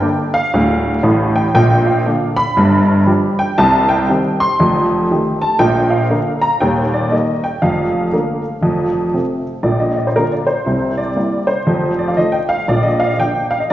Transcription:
Already playing: G5
0.02 D3 A#3 D4
0.34 F5
0.54 D1 D2
1.03 A1 A2
1.36 G5
1.55 A#1 A#2 G5
1.86 F5
2.06 D3 A#3 D4
2.36 B5
2.57 G1 G2
3.06 F3 D4 G4
3.39 G5
3.58 C2 C3 A5
3.89 G5
4.09 D#3 C4 G4
4.40 C6
4.60 F1 F2
5.11 D#3 A3 G4
5.41 A5
5.59 A#1 A#2 G5
5.90 F5
6.10 D3 A#3 A#4
6.42 A#5
6.60 D#1 D#2 G5
6.94 D5
7.11 D#3 A#3 A#4 D#5
7.44 G5
7.62 F1 F2 F5
8.13 D3 A#3 A#4
8.61 F1 F2
9.13 C3 C4 A4
9.63 A#1 A#2 D5
9.80 D#5
9.97 D5
10.07 C5
10.16 D3 A#3 F4 A#4
10.32 D5
10.47 C5
10.66 C2 C3
10.98 D5
11.16 G3 A#3 E4
11.47 C5
11.67 F1 F2
11.99 D5
12.08 F5
12.17 F3 A3 D#4 D#5
12.32 G5
12.49 F5
12.68 A#1 A#2 D5
12.83 D#5
13.00 F5
13.20 F3 A#3 D4 G5
13.51 F5
13.60 D#5

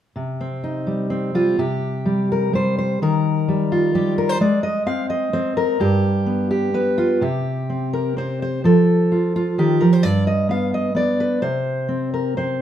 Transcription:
0.16 C3
0.41 C4
0.64 D#4
0.87 G3
1.10 C4
1.35 G3 F4
1.58 C3 G4
2.06 G3
2.32 A#4
2.53 G3 C5
2.79 C5
3.02 D#3 A#4
3.48 G3
3.72 F4
3.95 G3 G4
4.18 A#4
4.29 C5
4.41 G#3 D5
4.63 D#5
4.86 C4 F5
5.10 D#5
5.33 C4 C5
5.57 A#4
5.80 G2 G4
6.26 B3
6.51 G4
6.74 B3 B4
6.98 F4
7.21 C3 G4
7.70 C4
7.93 A#4
8.17 C4 C5
8.42 C5
8.64 F3 A4
9.12 F4
9.36 F4
9.58 D#3 G4
9.81 F3 A#4
9.93 C5
10.03 G2 D5
10.27 D#5
10.49 B3 F5
10.74 D#5
10.95 B3 D5
11.20 B4
11.42 C3 C5
11.89 C4
12.14 A#4
12.37 C4 C5

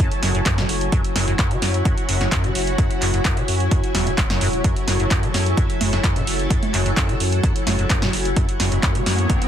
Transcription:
Already playing: F#3 E4 F#4 A4 C#5 G#5
0.11 closed hi-hat
0.23 F#1 F#2, snare, open hi-hat
0.35 F#2, closed hi-hat
0.46 F#2, kick, clap, closed hi-hat
0.58 C#3, snare, closed hi-hat
0.69 F#1, open hi-hat
0.81 closed hi-hat
0.92 F#2 F#4, kick, closed hi-hat
1.04 closed hi-hat
1.16 F#1 F#2, snare, open hi-hat
1.28 F#2, closed hi-hat
1.39 F#2, kick, clap, closed hi-hat
1.51 C#3, closed hi-hat
1.62 F#2, snare, open hi-hat
1.74 closed hi-hat
1.85 F#2, kick, closed hi-hat
1.98 closed hi-hat
2.09 F#1 F#2, open hi-hat
2.21 F#2, snare, closed hi-hat
2.32 F#2, kick, clap, closed hi-hat
2.44 C#3, closed hi-hat
2.55 F#1, open hi-hat
2.67 closed hi-hat
2.78 F#2, kick, closed hi-hat
2.91 closed hi-hat
3.02 F#1 F#2, clap, open hi-hat
3.14 F#2, closed hi-hat
3.25 F#2, kick, clap, closed hi-hat
3.37 C#3, closed hi-hat
3.48 F#2, open hi-hat
3.60 closed hi-hat
3.71 F#2, kick, closed hi-hat
3.84 closed hi-hat
3.95 E1 E2, snare, open hi-hat
4.07 F#3, closed hi-hat
4.18 F#1 F#3, kick, clap, closed hi-hat
4.30 F#2, snare, closed hi-hat
4.41 E1 F#2, open hi-hat
4.53 closed hi-hat
4.64 F#2 A4, kick, closed hi-hat
4.76 closed hi-hat
4.88 F#1 F#2, snare, open hi-hat
5.00 F#2, closed hi-hat
5.11 F#2, kick, clap, closed hi-hat
5.23 C#3, closed hi-hat
5.34 F#2, snare, open hi-hat
5.46 closed hi-hat
5.57 F#2, kick, closed hi-hat
5.70 closed hi-hat
5.81 F#1 F#2, open hi-hat, low conga
5.93 F#2, snare, closed hi-hat
6.04 F#2, kick, clap, closed hi-hat
6.16 C#3, closed hi-hat
6.27 F#1, open hi-hat
6.39 closed hi-hat
6.50 F#2, kick, closed hi-hat
6.63 closed hi-hat, low conga
6.74 F#1 F#2, clap, open hi-hat
6.86 F#2, closed hi-hat
6.97 F#2, kick, clap, closed hi-hat
7.09 C#3, closed hi-hat
7.20 F#2, open hi-hat
7.32 closed hi-hat
7.43 F#2, kick, closed hi-hat
7.56 closed hi-hat
7.67 F#1 F#2, snare, open hi-hat, low conga
7.79 F#2, closed hi-hat
7.90 F#2, kick, clap, closed hi-hat
8.02 C#3, snare, closed hi-hat
8.13 F#1, open hi-hat
8.25 closed hi-hat
8.36 F#2 C#5, kick, closed hi-hat, riser
8.49 closed hi-hat
8.60 F#1 F#2, snare, open hi-hat
8.72 F#2, closed hi-hat
8.83 F#2, kick, clap, closed hi-hat
8.95 C#3, closed hi-hat
9.06 F#2, snare, open hi-hat
9.18 closed hi-hat
9.30 F#2, kick, closed hi-hat
9.42 closed hi-hat

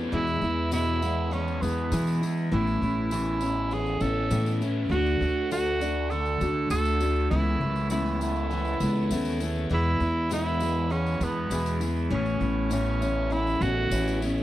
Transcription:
Already playing: E3 A3 B3 C#4 E4 F4
0.00 G4 A4
0.05 B4 C5
0.11 E2 B2 E3 G#3 B3 E4 D5
0.27 tambourine
0.41 E2 E3 G#3 B3 E4, tambourine
0.71 E2 B2 E3 G#3 B3 E4, tambourine
1.02 E3 G#3 B3 E4, tambourine
1.31 E3 G#3 B3 C#4 E4, tambourine
1.48 tambourine
1.62 E2 E3 G#3 B3 E4, tambourine
1.92 E2 B2 E3 G#3 B3 E4, tambourine
2.07 tambourine
2.21 E3 G#3 B3 E4, tambourine
2.37 tambourine
2.51 A1 A2 E3 A3 B3 C#4 E4
2.67 tambourine
2.81 A1 B3 C#4 E4, tambourine
3.11 A2 E3 B3 C#4 E4, tambourine
3.26 tambourine
3.41 B3 C#4 E4, tambourine
3.71 E3 B3 C#4 E4 G#4, tambourine
3.86 tambourine
4.01 A1 B3 C#4 E4 A4, tambourine
4.30 A2 E3 B3 C#4 E4, tambourine
4.46 tambourine
4.61 B3 C#4 E4, tambourine
4.89 D2 D3 A3 D4 F#4
5.06 tambourine
5.20 D2 A3 D4 F#4, tambourine
5.51 D3 A3 D4 F#4, tambourine
5.66 tambourine
5.80 A3 D4 F#4, tambourine
6.10 D3 A3 D4 F#4 A4, tambourine
6.25 tambourine
6.41 D2 A3 D4 F#4, tambourine
6.70 D2 D3 A3 D4 F#4 A4, tambourine
6.85 tambourine
7.00 A3 D4 F#4, tambourine
7.16 tambourine
7.30 C#2 C#3 E3 A3 B3 C#4 E4 A4
7.61 C#2 A3 B3 E4
7.76 tambourine
7.90 C#3 E3 A3 B3 E4, tambourine
8.06 tambourine
8.21 A3 B3 E4, tambourine
8.36 tambourine
8.51 E3 A3 B3 E4, tambourine
8.65 tambourine
8.80 C#2 A3 B3 E4, tambourine
8.95 tambourine
9.10 D#2 C#3 A3 B3 E4, tambourine
9.25 tambourine
9.40 A3 B3 E4, tambourine
9.56 tambourine
9.69 E2 B2 E3 G#3 B3 E4 G#4
9.74 E4
10.00 E2 E3 G#3 B3 E4, tambourine
10.30 E2 B2 E3 G#3 B3 E4, tambourine
10.46 tambourine
10.60 E3 G#3 B3 E4, tambourine
10.90 E3 G#3 B3 C#4 E4, tambourine
11.06 tambourine
11.20 E2 E3 G#3 B3 E4, tambourine
11.50 E2 B2 E3 G#3 B3 E4, tambourine
11.66 tambourine
11.80 E3 G#3 B3 E4, tambourine
11.96 tambourine
12.10 A1 A2 E3 B3 C#4 E4 A4
12.26 tambourine
12.40 A1 B3 C#4 E4, tambourine
12.70 A2 E3 B3 C#4 E4, tambourine
12.86 tambourine
13.01 B3 C#4 E4, tambourine
13.30 E3 B3 C#4 E4, tambourine
13.47 tambourine
13.61 A1 B3 C#4 E4 F#4, tambourine
13.91 A1 A2 E3 B3 C#4 E4, tambourine
14.08 tambourine
14.22 B3 C#4 E4, tambourine
14.37 tambourine

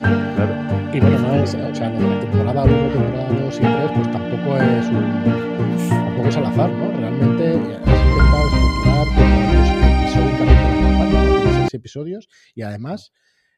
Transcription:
Already playing: D3 A#3 D4 D5 G5 F6
0.04 G2 G3 A#3 G6
0.37 G2 D4 G#4
0.69 G2 A#3 D4
1.02 G2 G3 A#3
1.34 G2 D4 G#4
1.99 G2 G3 A#3
2.32 G2 A#3 G#4
2.64 A#2 F3 A#3 D4 A#4 D5, taiko
2.97 A#2 G#3 F4
3.30 A#2 A#3 F4
3.63 A#2 A#3 G#5
3.95 A#2 G#3 F4
4.60 A#2 A#3 G5 G6
4.93 A#2 G#3 D4
5.26 A#2 A#3
5.58 A#2 G#3 F4
5.91 A#2 A#3 F4 A#5 A#6
6.23 A#2 A#3
6.56 A#2 G#3 F4
7.21 A#2 A#3
7.54 A#2 G#3 D4
7.86 C2 C3 G3 C4 D#4 G4 C5 D#5 C6, taiko, impact
8.19 C2 D#3 G3 C4 D#4 F6
8.52 C2 G3 C4 D#4 G4
8.83 C2 C3 G3 C4 D#4
9.17 C2 C3 G3 D#4 G4 C5 G5
9.50 C2 D#3 G3 C4 D#4 F4
9.82 C2 G3 C4 D#4 G4
10.15 C2 C3 G3 C4 D#4
10.47 C2 C3 G3 D#4 G4 C5 G5, taiko
10.80 C2 D#3 G3 C4 D#4
11.13 C2 G3 C4 D#4 G4
11.45 C2 C3 G3 C4 D#4 F4

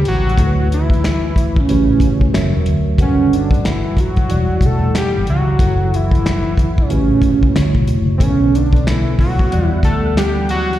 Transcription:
Already playing: C#3 G3 E4 B4 C#5
0.05 A1 F#4, closed hi-hat
0.29 closed hi-hat
0.36 D2 D3 A3 E4 F#4 A4, kick, closed hi-hat
0.46 B4
0.72 E4, closed hi-hat
0.90 kick, closed hi-hat
1.04 finger snap, snare, closed hi-hat
1.36 kick, closed hi-hat
1.56 C#4, kick
1.68 A1 A3 E4 F#4 G4 B4 C#5, closed hi-hat
1.91 muted fingered electric bass stroke
2.00 G1, kick, closed hi-hat
2.21 kick
2.33 F#1 F#3 F#4 A#4 C#5 E5, finger snap, snare, closed hi-hat
2.56 E1
2.66 D2, closed hi-hat
2.98 G1 G3 F#4 A4 B4 F#5, kick, closed hi-hat
3.02 C#4
3.33 D4, closed hi-hat
3.51 kick, closed hi-hat
3.65 E4, finger snap, snare, closed hi-hat
3.97 F#4, kick, closed hi-hat
4.16 kick, closed hi-hat
4.28 E1 E3 E4 F#4 D5 F#5, closed hi-hat
4.36 G3
4.52 muted fingered electric bass stroke
4.61 E1, kick, closed hi-hat
4.66 A4
4.95 G4, finger snap, snare, closed hi-hat
5.18 G1
5.27 C#2 F#4, closed hi-hat
5.58 F#1 F#3 E4 A4 C#5 F#5, kick, closed hi-hat
5.94 E4, closed hi-hat
6.11 kick, closed hi-hat
6.26 finger snap, snare, closed hi-hat
6.57 kick, closed hi-hat
6.78 C#4, kick
6.90 A1 A3 E4 F#4 G4 B4 C#5, closed hi-hat
7.13 muted fingered electric bass stroke
7.22 G1, kick, closed hi-hat
7.43 kick
7.55 D2 D3 A3 E4 F4 C#5, finger snap, snare, closed hi-hat
7.63 F#4
7.75 B1, kick
7.88 F#1, closed hi-hat
8.18 B1 B2 D3 A3 B3 C4, kick, closed hi-hat
8.22 C#4 A4 B4
8.29 C#5
8.55 D4, closed hi-hat
8.73 kick, closed hi-hat
8.87 E4, finger snap, snare, closed hi-hat
9.19 F#4, kick, open hi-hat
9.39 kick
9.50 E3 G3 B3 D5 F#5, closed hi-hat
9.54 E2
9.66 E4
9.74 muted fingered electric bass stroke
9.83 D2 A4, kick, closed hi-hat
10.17 G4, finger snap, snare, closed hi-hat
10.49 F#4, closed hi-hat
10.73 closed hi-hat

